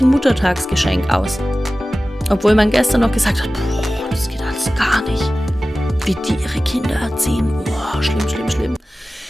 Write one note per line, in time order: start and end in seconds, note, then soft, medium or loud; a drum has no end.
0.00 0.16 D2 loud
0.00 0.26 D4 medium
0.00 0.26 E4 medium
0.00 0.26 F#4 medium
0.00 1.09 A4 medium
0.00 0.26 B4 medium
0.00 1.08 E5 medium
0.00 1.10 F#5 medium
0.00 3.26 D6 medium
0.00 closed hi-hat medium
0.17 muted clean electric guitar stroke soft
0.29 0.61 D2 loud
0.29 0.46 E3 medium
0.29 0.44 A3 medium
0.29 0.53 D4 medium
0.29 0.43 D4 medium
0.29 0.53 E4 medium
0.29 0.53 F#4 medium
0.29 0.43 F#4 medium
0.29 0.53 B4 medium
0.29 kick loud
0.29 closed hi-hat medium
0.44 muted clean electric guitar stroke medium
0.57 1.03 D4 medium
0.57 1.04 E4 medium
0.57 1.04 F#4 medium
0.57 1.04 A4 medium
0.57 muted clean electric guitar stroke soft
0.57 clap loud
0.57 closed hi-hat medium
0.71 0.81 D2 medium
0.71 muted clean electric guitar stroke soft
0.84 1.16 D2 medium
0.84 0.99 E3 medium
0.84 0.98 A3 loud
0.84 0.98 D4 medium
0.84 0.97 F#4 loud
0.84 closed hi-hat medium
0.98 1.11 E3 medium
0.98 1.11 A3 medium
0.98 1.10 D4 medium
0.98 1.10 F#4 medium
1.11 1.35 B3 medium
1.11 1.35 D4 medium
1.11 1.35 G4 medium
1.11 3.28 B4 medium
1.11 1.35 B4 medium
1.11 3.28 D5 medium
1.11 5.17 G5 medium
1.11 muted clean electric guitar stroke soft
1.11 kick loud
1.11 closed hi-hat medium
1.26 1.36 G1 medium
1.26 1.37 G3 medium
1.26 1.38 B3 medium
1.26 1.38 D4 medium
1.26 1.39 G4 medium
1.38 1.80 G1 medium
1.38 1.52 G3 medium
1.38 1.74 B3 medium
1.38 1.52 B3 medium
1.38 1.74 D4 medium
1.38 1.52 D4 medium
1.38 1.74 G4 medium
1.38 1.52 G4 medium
1.38 1.74 B4 medium
1.38 closed hi-hat medium
1.53 muted clean electric guitar stroke soft
1.53 closed hi-hat medium
1.66 clap loud
1.66 closed hi-hat medium
1.80 2.15 B3 medium
1.80 2.15 D4 medium
1.80 2.15 G4 medium
1.80 2.15 B4 medium
1.80 muted clean electric guitar stroke soft
1.93 2.34 G1 loud
1.93 2.10 G3 medium
1.93 2.07 B3 medium
1.93 2.07 D4 medium
1.93 2.06 G4 loud
1.93 kick medium
1.93 closed hi-hat medium
2.07 muted clean electric guitar stroke soft
2.21 2.44 B3 medium
2.21 2.44 D4 medium
2.21 2.44 G4 medium
2.21 2.44 D5 medium
2.21 kick loud
2.21 closed hi-hat medium
2.35 muted clean electric guitar stroke soft
2.47 2.79 G1 loud
2.47 2.64 G3 medium
2.47 2.71 B3 medium
2.47 2.62 B3 medium
2.47 2.71 D4 medium
2.47 2.61 D4 medium
2.47 2.71 G4 medium
2.47 2.61 G4 medium
2.47 2.71 B4 medium
2.47 kick loud
2.47 closed hi-hat medium
2.62 muted clean electric guitar stroke soft
2.75 3.22 B3 medium
2.75 3.22 D4 medium
2.75 3.22 G4 medium
2.75 3.22 B4 medium
2.75 muted clean electric guitar stroke soft
2.75 clap loud
2.75 closed hi-hat medium
2.89 2.99 G1 medium
2.89 3.01 G3 medium
2.89 3.01 B3 medium
2.89 3.01 D4 medium
2.89 3.01 G4 medium
3.02 3.34 G1 medium
3.02 3.19 G3 medium
3.02 3.16 B3 medium
3.02 3.16 D4 medium
3.02 3.15 G4 medium
3.02 closed hi-hat medium
3.16 muted clean electric guitar stroke soft
3.29 3.53 C4 medium
3.29 3.53 E4 medium
3.29 3.53 G4 medium
3.29 7.62 A4 medium
3.29 3.53 A4 medium
3.29 5.19 E5 medium
3.29 5.19 A5 medium
3.29 muted clean electric guitar stroke soft
3.29 kick loud
3.29 closed hi-hat medium
3.44 3.54 A1 medium
3.44 3.55 G3 medium
3.44 3.56 C4 medium
3.44 3.56 E4 medium
3.44 3.57 A4 medium
3.57 3.98 A1 medium
3.57 3.70 G3 medium
3.57 3.92 C4 medium
3.57 3.70 C4 medium
3.57 3.92 E4 medium
3.57 3.70 E4 medium
3.57 3.92 G4 medium
3.57 3.92 A4 medium
3.57 3.70 A4 medium
3.57 closed hi-hat medium
3.71 muted clean electric guitar stroke soft
3.71 closed hi-hat medium
3.84 clap loud
3.84 closed hi-hat medium
3.98 4.33 C4 medium
3.98 4.33 E4 medium
3.98 4.33 G4 medium
3.98 4.33 B4 medium
3.98 muted clean electric guitar stroke soft
4.11 4.52 A1 loud
4.11 4.28 G3 medium
4.11 4.26 C4 medium
4.11 4.25 E4 medium
4.11 4.24 A4 medium
4.11 kick medium
4.11 closed hi-hat medium
4.26 muted clean electric guitar stroke medium
4.39 4.62 C4 medium
4.39 4.62 E4 medium
4.39 4.62 G4 medium
4.39 4.62 A4 medium
4.39 closed hi-hat medium
4.53 muted clean electric guitar stroke soft
4.66 4.98 A1 loud
4.66 4.82 G3 medium
4.66 4.89 C4 medium
4.66 4.80 C4 medium
4.66 4.90 E4 medium
4.66 4.80 E4 medium
4.66 4.90 G4 medium
4.66 4.90 A4 loud
4.66 4.79 A4 loud
4.66 kick loud
4.66 closed hi-hat medium
4.80 muted clean electric guitar stroke soft
4.93 5.21 C4 medium
4.93 5.21 E4 medium
4.93 5.21 G4 medium
4.93 5.20 A4 loud
4.93 muted clean electric guitar stroke soft
4.93 clap loud
4.93 closed hi-hat medium
5.07 5.18 A1 medium
5.07 muted clean electric guitar stroke soft
5.20 5.52 D2 medium
5.20 5.35 A3 medium
5.20 5.67 A3 loud
5.20 5.67 D4 medium
5.20 5.34 D4 medium
5.20 5.67 F#4 medium
5.20 5.34 F#4 medium
5.20 5.67 A4 loud
5.20 5.33 A4 medium
5.20 7.64 D5 medium
5.20 7.64 F#5 medium
5.20 7.64 D6 medium
5.20 closed hi-hat medium
5.35 5.46 A3 medium
5.35 5.47 D4 medium
5.35 5.47 F#4 medium
5.35 5.46 A4 medium
5.48 muted clean electric guitar stroke soft
5.48 kick loud
5.48 closed hi-hat loud
5.62 5.72 D2 medium
5.62 5.74 A3 medium
5.62 5.74 D4 medium
5.62 5.75 F#4 medium
5.62 5.75 A4 medium
5.75 6.16 D2 medium
5.75 5.88 A3 medium
5.75 6.10 A3 medium
5.75 6.10 D4 medium
5.75 5.88 D4 medium
5.75 6.10 F#4 medium
5.75 5.89 F#4 medium
5.75 6.10 A4 medium
5.75 5.88 A4 medium
5.75 closed hi-hat medium
5.89 muted clean electric guitar stroke soft
5.89 kick loud
5.89 closed hi-hat medium
6.02 clap loud
6.02 closed hi-hat medium
6.17 6.51 A3 medium
6.17 6.51 D4 medium
6.17 6.51 F#4 medium
6.17 6.51 A4 medium
6.17 muted clean electric guitar stroke medium
6.29 6.71 D2 loud
6.29 6.46 A3 medium
6.29 6.44 D4 medium
6.29 6.43 F#4 medium
6.29 6.43 A4 medium
6.29 kick medium
6.29 closed hi-hat medium
6.44 muted clean electric guitar stroke soft
6.57 6.80 A3 medium
6.57 6.80 D4 medium
6.57 6.80 F#4 medium
6.57 6.80 C5 loud
6.57 kick loud
6.57 closed hi-hat medium
6.71 muted clean electric guitar stroke soft
6.84 7.16 D2 loud
6.84 7.01 A3 medium
6.84 7.07 A3 medium
6.84 7.08 D4 medium
6.84 6.98 D4 loud
6.84 7.08 F#4 medium
6.84 6.98 F#4 loud
6.84 7.08 A4 loud
6.84 6.97 A4 medium
6.84 kick loud
6.84 closed hi-hat medium
6.99 muted clean electric guitar stroke soft
7.11 7.58 A3 medium
7.11 7.58 D4 medium
7.11 7.58 F#4 medium
7.11 7.58 A4 loud
7.26 7.36 D2 medium
7.39 7.59 D2 medium
7.66 7.82 A3 medium
7.66 7.89 A3 medium
7.66 7.89 D4 medium
7.66 7.80 D4 medium
7.66 7.90 F#4 medium
7.66 7.80 F#4 medium
7.66 8.76 A4 medium
7.66 7.90 A4 medium
7.66 7.79 A4 medium
7.66 8.76 D5 medium
7.66 8.76 F#5 medium
7.66 8.76 D6 medium
7.66 kick loud
7.66 closed hi-hat medium
7.66 crash medium
7.80 muted clean electric guitar stroke soft
7.93 8.34 D2 loud
7.93 8.40 A3 medium
7.93 8.40 D4 medium
7.93 8.40 F#4 medium
7.93 8.40 A4 medium
7.93 muted clean electric guitar stroke soft
7.93 closed hi-hat medium
8.08 8.19 A3 medium
8.08 8.20 D4 medium
8.08 8.20 F#4 medium
8.08 8.19 A4 medium
8.08 closed hi-hat medium
8.21 muted clean electric guitar stroke soft
8.21 clap loud
8.21 closed hi-hat medium
8.35 8.47 A3 medium
8.35 8.47 D4 medium
8.35 8.48 F#4 medium
8.35 8.48 A4 medium
8.48 8.76 D2 medium
8.48 8.61 A3 medium
8.48 8.76 A3 medium
8.48 8.76 D4 medium
8.48 8.61 D4 medium
8.48 8.76 F#4 medium
8.48 8.62 F#4 medium
8.48 8.61 A4 medium
8.48 8.76 B4 medium
8.48 kick loud
8.48 closed hi-hat medium
8.62 muted clean electric guitar stroke medium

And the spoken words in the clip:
ein Muttertagsgeschenk aus. Obwohl man gestern noch gesagt hat, boah, das geht alles gar nicht. Wie die ihre Kinder erziehen. Boah, schlimm, schlimm, schlimm.